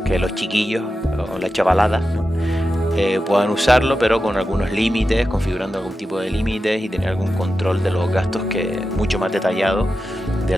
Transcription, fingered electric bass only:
X:1
M:4/4
L:1/16
Q:"Swing 16ths" 1/4=91
K:Emix
V:1 name="Fingered electric bass" clef=bass
E,,, z4 z D,, z3 E,,6- | E,,2 z4 D,, z4 E,,, z2 G,,,2 | F,,, z4 z E,,, z3 F,,6- | F,,2 z4 E,,, z4 F,,, z2 A,,,2 |]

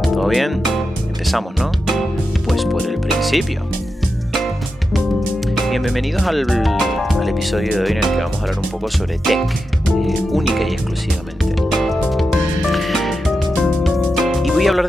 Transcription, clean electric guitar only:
X:1
M:4/4
L:1/8
Q:"Swing 16ths" 1/4=98
K:F
V:1 name="Clean electric guitar"
z2 [A,EGc] z3 [A,EGc] z | z2 [B,DFc] z3 [B,DFc] z | z2 [_A,DGc] z3 [A,DGc] z | z2 [CFGc] z3 [CFGc] z |
z2 [A,EGc] z3 [A,EGc] z | z2 [B,DGB] z3 [CF_Ac] z |]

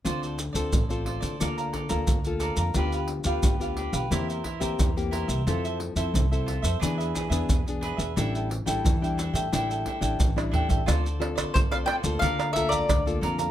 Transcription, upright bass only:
X:1
M:4/4
L:1/16
Q:1/4=89
K:Dm
V:1 name="Upright bass" clef=bass
D,,3 D,, A,,,3 D, D,,2 z D,, D,,3 F,, | D,,3 D,, D,,3 =B,,, E,,2 z E,, E,,3 C,, | F,,3 F,, C,,3 F,, E,,2 z E,, E,,3 E,, | A,,,3 A,,, E,,3 A,, A,,,2 z A,,, A,,,3 A,,, |
D,,4 D,,2 z D,, D,,4 D,,2 F,,2 |]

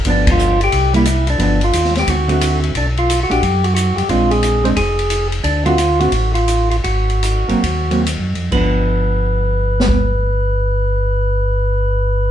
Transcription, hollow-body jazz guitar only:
X:1
M:4/4
L:1/8
Q:"Swing" 1/4=178
K:Gmix
V:1 name="Hollow-body jazz guitar"
[F,B,D]3 z2 [G,_B,E] z2 | [F,B,D] z4 [D,A,C^F]3 | z3 [A,D^F] z4 | [_A,CD]3 [A,CD] z4 |
z [D,A,C^F] z [D,A,CF] z4 | z3 [_G,_B,C] z [G,B,C] z2 | [F,B,D]8- | [F,B,D]8 |]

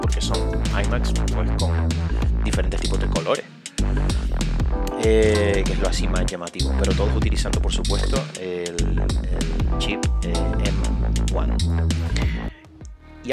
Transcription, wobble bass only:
X:1
M:4/4
L:1/16
Q:"Swing 16ths" 1/4=96
K:Ephr
V:1 name="Wobble bass" clef=bass
z A,,,2 A,,,3 A,,,4 E,,3 A,,,3 | E,,,2 G,,,2 z4 G,,,3 E,,,4 z | z F,,2 F,,,3 F,,,2 z2 C,,4 F,,,2 | E,,,2 G,,,2 z4 G,,,3 E,,,4 z |
z A,,,2 A,,,3 A,,,4 E,,3 A,,,3 |]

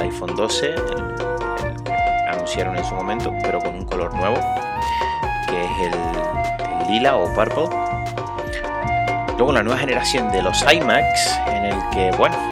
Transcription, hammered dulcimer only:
X:1
M:7/8
L:1/8
Q:1/4=134
K:none
V:1 name="Hammered dulcimer"
z [_B,DF_B] z [B,DFB] z [B,DFB] [B,DFB] | z [_B,DF_B] z [B,DFB] z [B,DFB] [B,DFB] | z [_C_E_A_c] z [CEAc] z [CEAc] [CEAc] | z [_B,_E_G_B] z [B,EGB] z [B,EGB] [B,EGB] |
z [_B,DF_B] z [B,DFB] z [B,DFB] [B,DFB] | z [_B,DF_B] z [B,DFB] z [B,DFB] [B,DFB] | z [_C_E_A_c] z [CEAc] z [CEAc] [CEAc] | z [_B,DF_B] z [B,DFB] z [B,DFB] [B,DFB] |]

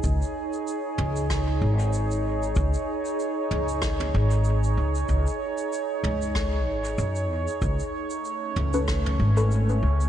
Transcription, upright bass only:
X:1
M:4/4
L:1/8
Q:"Swing 16ths" 1/4=95
K:Alyd
V:1 name="Upright bass" clef=bass
C,, z2 C,,2 G,,,3 | C,, z2 C,,2 G,,,2 C,, | C,, z2 C,,2 G,,, F,, E,, | C,, z2 C,,2 G,,,2 C,, |]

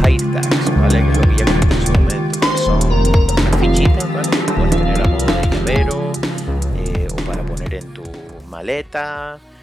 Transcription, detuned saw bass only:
X:1
M:4/4
L:1/16
Q:"Swing 16ths" 1/4=126
K:Ebmix
V:1 name="Detuned saw bass" clef=bass
z6 D,,4 B,,,2 E,,,3 E,,, | F,,, z4 z E,,,2 F,,,8 | z6 E,,,4 C,,2 F,,,3 F,,, | E,,, z4 z D,,2 E,,,8 |
z6 D,,4 B,,,2 A,,,2 E,,, z |]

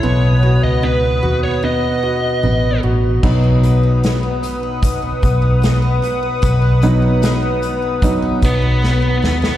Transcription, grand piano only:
X:1
M:4/4
L:1/8
Q:1/4=75
K:Bmix
V:1 name="Grand piano"
B, F B, F B, F B, F | [F,B,D] z6 z | z [F,B,D]3 [F,B,D] z3 |]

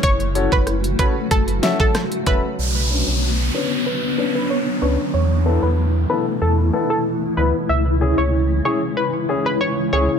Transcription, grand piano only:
X:1
M:4/4
L:1/8
Q:1/4=94
K:Bdor
V:1 name="Grand piano"
z [CFAc] z [CFAc] z [CFAe] z [CFAe] | z [CDB] z [CDB] z [CDB] z [CDB] | z [B,EA] z [B,EA] z [B,EA] z [B,EB] | z [CEG] z [CEG] z [CEG] z [CEG] |]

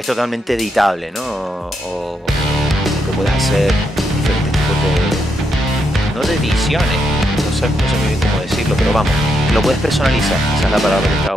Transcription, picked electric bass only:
X:1
M:4/4
L:1/16
Q:1/4=106
K:Cmix
V:1 name="Picked electric bass" clef=bass
z16 | D,,,3 G,,, D,,,2 D,,, C,,2 D,,, ^G,,, z D,,, D,,, A,,, D,,, | D,,,3 G,,, D,,,2 D,,, C,,2 D,,, ^G,,, z D,,, D,,, A,,, D,,, | D,,,3 G,,, D,,,2 D,,, C,,2 D,,, ^G,,, z D,,, D,,, A,,, D,,, |
D,,,3 G,,, D,,,2 D,,, C,, G,,, D,,,2 A,,,3 D,,,2 |]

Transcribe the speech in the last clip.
es totalmente editable, ¿no? O, que puedes hacer diferentes tipos de, no de ediciones, no sé, no sé muy bien cómo decirlo, pero vamos, que lo puedes personalizar, esa es la palabra que estaba